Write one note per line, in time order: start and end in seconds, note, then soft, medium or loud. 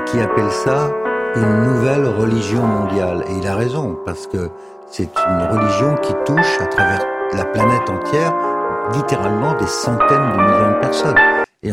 0.00 0.23 B1 soft
0.00 0.31 B3 medium
0.00 0.34 D#4 medium
0.00 0.19 F#4 soft
0.00 0.22 C#5 soft
0.00 0.25 D#5 soft
0.00 0.28 C#6 soft
0.17 2.55 F#2 soft
0.17 2.56 F#4 soft
0.23 2.58 C#5 soft
0.23 2.59 D#5 soft
0.30 0.65 A3 medium
0.30 2.61 C#6 soft
0.67 1.04 A3 medium
1.05 1.44 B3 medium
1.42 2.24 G#3 medium
2.23 2.66 A3 medium
2.52 5.07 D2 soft
2.52 5.08 G4 soft
2.58 5.10 E5 soft
2.58 5.11 F5 soft
2.63 4.75 G3 medium
2.63 5.13 C6 soft
5.16 7.57 C2 soft
5.16 5.56 E5 medium
5.16 5.58 E6 medium
5.40 5.72 G2 soft
5.57 5.92 D4 soft
5.57 6.36 D5 medium
5.57 6.39 D6 medium
5.79 6.12 E4 soft
6.01 6.33 G4 soft
6.20 6.52 C5 soft
6.37 6.72 G4 soft
6.37 6.77 A5 medium
6.37 6.79 A6 medium
6.60 6.93 E4 soft
6.78 7.13 G4 soft
6.78 7.57 G5 medium
6.78 7.60 G6 medium
6.99 7.32 C5 soft
7.21 7.53 G4 soft
7.41 7.62 D4 soft
7.60 9.99 A#1 medium
7.60 9.59 C5 medium
7.60 9.62 C6 medium
7.83 8.15 F2 soft
8.04 8.36 D4 soft
8.24 8.56 F4 soft
8.44 8.76 G#4 soft
8.64 8.96 A#4 soft
8.84 9.16 G#4 soft
9.06 9.37 F4 soft
9.24 9.56 G#4 soft
9.44 9.75 A#4 soft
9.64 9.95 G#4 medium
9.84 10.03 D4 soft
10.00 11.44 D#1 medium
10.00 11.44 D#2 medium
10.00 10.38 D#5 medium
10.00 10.41 D#6 medium
10.23 10.54 A#2 soft
10.38 10.72 A#3 soft
10.38 11.14 D5 medium
10.38 11.17 D6 medium
10.61 10.92 D#4 medium
10.80 11.11 G4 medium
10.99 11.30 A#4 medium
11.16 11.44 G4 medium
11.16 11.44 A5 medium
11.16 11.44 A6 loud
11.38 11.44 A#4 medium